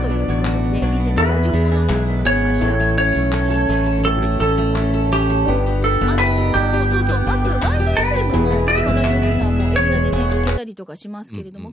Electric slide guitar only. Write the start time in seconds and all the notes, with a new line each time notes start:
Already playing: D5
1.18 B4
2.27 C#5
2.98 C#5
4.05 A4
4.40 A4
5.13 G4
5.84 A4
6.19 B4
6.54 G4
7.97 B4
8.68 E5
9.76 C#5